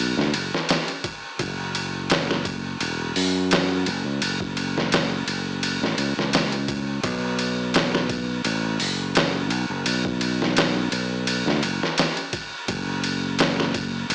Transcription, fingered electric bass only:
0.00 0.14 B1 medium
0.17 0.31 D2 medium
0.34 0.50 F#1 medium
1.39 2.77 F#1 loud
2.81 3.12 E1 medium
3.16 3.88 F#2 medium
3.86 4.03 F#1 medium
4.05 4.19 C#2 medium
4.21 5.24 F#1 medium
5.27 5.78 F#1 medium
5.82 5.96 A1 medium
5.98 6.15 C#2 loud
6.17 7.01 C#2 medium
7.04 8.42 B1 medium
8.45 8.76 A1 medium
8.80 9.51 F#1 medium
9.51 9.68 B1 medium
9.70 9.84 F#1 medium
9.86 10.89 B1 medium
10.92 11.43 B1 medium
11.46 11.61 D2 medium
11.63 11.79 F#1 medium
12.68 14.07 F#1 medium
14.10 14.15 E1 medium

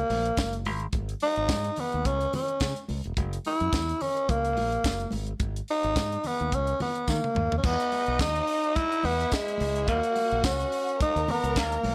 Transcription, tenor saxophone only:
0.00 0.62 A#3 medium
1.22 1.81 D#4 loud
1.80 2.08 B3 medium
2.06 2.33 C#4 loud
2.35 2.86 C#4 medium
3.46 4.03 E4 medium
4.01 4.31 C#4 loud
4.30 5.13 A#3 medium
5.70 6.28 D#4 loud
6.27 6.56 B3 medium
6.54 6.81 C#4 medium
6.82 7.11 B3 medium
7.09 7.57 A#3 loud
7.58 7.66 C#4 medium
7.65 8.22 B3 loud
8.21 8.77 D#4 loud
8.76 9.07 E4 loud
9.05 9.34 B3 loud
9.33 9.90 G#3 medium
9.88 10.46 A#3 loud
10.45 11.00 C#4 medium
11.02 11.32 D#4 loud
11.31 11.60 B3 medium
11.59 11.94 A#3 medium

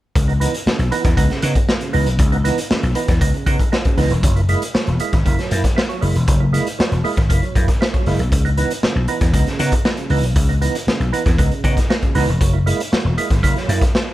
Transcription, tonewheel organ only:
0.15 0.31 C#3 medium
0.28 0.33 B3 soft
0.28 0.33 D#4 soft
0.40 0.56 E3 medium
0.40 0.56 B3 medium
0.40 0.56 D#4 medium
0.67 0.82 C#3 medium
0.91 1.07 E3 medium
0.91 1.03 B3 medium
0.91 1.03 D#4 medium
1.04 1.10 B3 soft
1.04 1.10 D#4 soft
1.17 1.32 B3 medium
1.17 1.33 D#4 medium
1.30 1.45 C#3 medium
1.42 1.58 B3 medium
1.42 1.58 D#4 medium
1.69 1.74 B3 soft
1.69 1.74 D#4 soft
1.81 1.96 C#3 medium
1.93 2.09 E3 medium
1.93 2.09 B3 medium
1.93 2.09 D#4 medium
2.19 2.35 C#3 medium
2.32 2.37 B3 soft
2.32 2.37 D#4 soft
2.44 2.60 E3 medium
2.44 2.60 B3 medium
2.44 2.60 D#4 medium
2.70 2.85 C#3 medium
2.95 3.11 E3 medium
2.95 3.07 B3 medium
2.95 3.07 D#4 medium
3.09 3.14 B3 soft
3.09 3.14 D#4 soft
3.21 3.36 B3 medium
3.21 3.37 D#4 medium
3.34 3.49 C#3 medium
3.46 3.62 B3 medium
3.46 3.62 D#4 medium
3.72 3.77 B3 soft
3.72 3.77 D#4 soft
3.85 4.00 C#3 medium
3.97 4.13 E3 medium
3.97 4.13 B3 medium
3.97 4.13 D#4 medium
4.24 4.39 F#3 medium
4.36 4.41 A#3 soft
4.36 4.41 E4 soft
4.49 4.64 G#3 medium
4.49 4.64 A#3 medium
4.49 4.64 E4 medium
4.75 4.90 F#3 medium
5.00 5.15 G#3 medium
5.00 5.12 A#3 medium
5.00 5.12 E4 medium
5.13 5.18 A#3 soft
5.13 5.18 E4 soft
5.25 5.41 A#3 medium
5.25 5.41 E4 medium
5.38 5.54 F#3 medium
5.51 5.66 A#3 medium
5.51 5.66 E4 medium
5.76 5.82 A#3 soft
5.76 5.82 E4 soft
5.89 6.04 F#3 medium
6.01 6.17 G#3 medium
6.01 6.17 A#3 medium
6.01 6.17 E4 medium
6.28 6.43 F#3 medium
6.40 6.45 A#3 soft
6.40 6.45 E4 soft
6.53 6.68 G#3 medium
6.53 6.68 A#3 medium
6.53 6.68 E4 medium
6.79 6.94 F#3 medium
7.04 7.19 G#3 medium
7.04 7.16 A#3 medium
7.04 7.16 E4 medium
7.17 7.22 A#3 soft
7.17 7.22 E4 soft
7.29 7.45 A#3 medium
7.29 7.45 E4 medium
7.42 7.58 F#3 medium
7.55 7.70 A#3 medium
7.55 7.71 E4 medium
7.81 7.86 A#3 soft
7.81 7.86 E4 soft
7.94 8.09 F#3 medium
8.06 8.22 G#3 medium
8.06 8.22 A#3 medium
8.06 8.22 E4 medium
8.32 8.47 C#3 medium
8.45 8.50 B3 soft
8.45 8.50 D#4 soft
8.58 8.73 E3 medium
8.58 8.73 B3 medium
8.58 8.73 D#4 medium
8.83 8.98 C#3 soft
9.08 9.24 E3 medium
9.08 9.20 B3 medium
9.08 9.20 D#4 medium
9.21 9.27 B3 soft
9.21 9.27 D#4 soft
9.33 9.49 B3 medium
9.33 9.49 D#4 medium
9.47 9.62 C#3 medium
9.59 9.75 B3 medium
9.59 9.75 D#4 medium
9.85 9.90 B3 soft
9.85 9.90 D#4 soft
9.98 10.13 C#3 medium
10.10 10.26 E3 medium
10.10 10.26 B3 medium
10.10 10.26 D#4 medium
10.36 10.51 C#3 medium
10.49 10.54 B3 soft
10.49 10.54 D#4 soft
10.61 10.77 E3 medium
10.61 10.77 B3 medium
10.61 10.77 D#4 medium
10.87 11.03 C#3 medium
11.13 11.28 E3 medium
11.13 11.24 B3 medium
11.13 11.24 D#4 medium
11.25 11.31 B3 soft
11.25 11.31 D#4 soft
11.38 11.54 B3 medium
11.38 11.54 D#4 medium
11.51 11.67 C#3 medium
11.64 11.79 B3 medium
11.64 11.79 D#4 medium
11.90 11.95 B3 soft
11.90 11.95 D#4 soft
12.03 12.18 C#3 medium
12.15 12.30 E3 medium
12.15 12.30 B3 medium
12.15 12.31 D#4 medium
12.40 12.56 F#3 medium
12.53 12.59 A#3 soft
12.53 12.59 E4 soft
12.66 12.81 G#3 medium
12.66 12.82 A#3 medium
12.66 12.82 E4 medium
12.92 13.07 F#3 medium
13.17 13.33 G#3 medium
13.17 13.30 A#3 medium
13.17 13.29 E4 medium
13.31 13.36 A#3 soft
13.31 13.36 E4 soft
13.43 13.58 A#3 medium
13.43 13.59 E4 medium
13.56 13.71 F#3 medium
13.69 13.84 A#3 medium
13.69 13.84 E4 medium

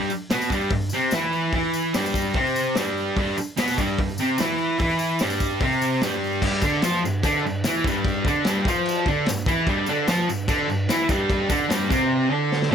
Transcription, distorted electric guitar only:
0.10 muted distorted electric guitar stroke medium
0.31 0.50 B2 medium
0.31 0.51 B3 medium
0.51 0.70 G2 medium
0.51 0.71 G3 loud
0.72 0.88 G2 medium
0.93 1.12 C3 medium
0.93 1.13 C4 loud
1.13 1.53 E3 medium
1.13 1.53 E4 medium
1.54 1.94 E3 medium
1.54 1.94 E4 medium
1.94 2.34 G2 medium
1.94 2.35 G3 loud
2.35 2.75 C3 medium
2.35 2.75 C4 medium
2.76 3.16 G2 medium
2.76 3.16 G3 loud
3.17 3.36 G2 medium
3.17 3.37 G3 loud
3.38 muted distorted electric guitar stroke medium
3.57 3.77 B2 medium
3.57 3.77 B3 loud
3.78 3.97 G2 medium
3.78 3.98 G3 loud
3.99 4.15 G2 medium
4.19 4.38 C3 medium
4.19 4.39 C4 medium
4.39 4.77 E3 medium
4.39 4.78 E4 loud
4.78 5.19 E3 medium
4.78 5.19 E4 loud
5.20 5.60 G2 medium
5.20 5.61 G3 loud
5.60 6.00 C3 loud
5.60 6.01 C4 medium
6.02 6.41 G2 medium
6.02 6.42 G3 loud
6.42 6.62 G2 medium
6.42 6.62 G3 medium
6.63 6.82 D3 medium
6.63 6.82 D4 medium
6.83 7.02 F3 medium
6.83 7.03 F4 loud
7.04 7.19 G2 medium
7.23 7.43 D3 medium
7.23 7.44 D4 loud
7.45 7.61 G2 medium
7.64 7.84 E3 medium
7.64 7.84 E4 loud
7.85 8.24 G2 loud
7.85 8.25 G3 medium
8.25 8.45 D3 medium
8.25 8.45 D4 loud
8.45 8.65 G2 medium
8.45 8.65 G3 loud
8.66 9.06 F3 medium
8.66 9.07 F4 loud
9.07 9.26 D3 medium
9.07 9.27 D4 loud
9.27 9.43 G2 medium
9.47 9.66 E3 medium
9.47 9.67 E4 loud
9.67 9.87 G2 medium
9.67 9.87 G3 loud
9.88 10.07 D3 medium
9.88 10.08 D4 loud
10.07 10.27 F3 medium
10.07 10.28 F4 loud
10.27 10.44 G2 medium
10.47 10.67 D3 medium
10.47 10.68 D4 loud
10.68 10.84 G2 medium
10.88 11.08 E3 medium
10.88 11.09 E4 loud
11.08 11.49 G2 medium
11.08 11.49 G3 medium
11.49 11.69 D3 loud
11.49 11.69 D4 loud
11.69 11.89 G2 medium
11.69 11.89 G3 loud
11.88 12.31 C3 medium
11.88 12.32 C4 loud
12.31 12.70 D3 loud
12.31 12.71 D4 loud
12.70 12.74 A2 medium
12.70 12.74 A3 loud

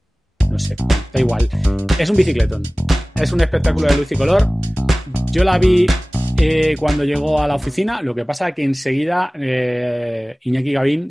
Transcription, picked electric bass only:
0.41 0.71 G1 loud
0.80 0.89 B1 medium
1.16 1.36 A1 medium
1.53 1.63 G1 medium
1.66 1.86 G2 medium
2.16 2.67 E1 medium
2.78 2.88 E1 medium
3.16 3.36 B1 medium
3.53 3.63 E1 medium
3.65 3.85 E2 medium
4.14 4.35 G#1 medium
4.40 4.70 A1 medium
4.77 4.87 C2 medium
5.15 5.35 B1 medium
5.52 5.62 A1 medium
5.64 5.85 A2 medium
6.14 6.77 B1 medium
6.77 6.87 A1 medium
7.15 7.35 D2 medium
7.52 7.62 B1 medium
7.64 7.84 B2 medium
8.15 8.35 A#1 medium

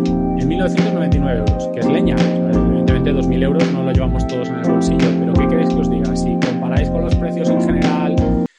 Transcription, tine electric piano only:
0.00 0.93 F3 medium
0.00 0.94 A#3 medium
0.00 0.95 C4 medium
0.00 0.95 D#4 medium
0.00 0.96 G4 loud
1.81 2.44 F3 medium
1.81 2.45 A#3 medium
1.81 2.45 C4 medium
1.81 2.46 D#4 medium
1.86 2.46 G4 medium
2.51 2.83 F3 medium
2.51 2.84 A#3 medium
2.51 2.84 C4 medium
2.51 2.85 D#4 medium
2.56 2.85 G4 medium
2.86 4.11 F3 medium
2.86 4.11 A3 medium
2.86 4.12 C4 medium
2.86 4.12 E4 medium
2.90 4.13 G4 medium
4.65 5.27 F3 loud
4.65 5.28 A3 medium
4.65 5.28 C4 medium
4.65 5.29 E4 medium
4.69 5.29 G4 loud
5.33 6.58 F3 loud
5.33 6.59 A#3 loud
5.33 6.59 C4 medium
5.33 6.60 D#4 medium
5.38 6.61 G4 loud
7.46 8.08 F3 medium
7.46 8.09 A#3 medium
7.46 8.10 C4 medium
7.46 8.10 D#4 medium
7.50 7.56 E4 medium
7.57 8.14 F4 loud
8.18 8.46 F3 medium
8.18 8.46 A#3 medium
8.18 8.46 C4 medium
8.18 8.46 D#4 medium
8.22 8.46 A#4 medium

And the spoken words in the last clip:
en 1999 euros, que es leña. O sea, evidentemente 2.000 euros no lo llevamos todos en el bolsillo, pero ¿qué queréis que os diga? Si comparáis con los precios en general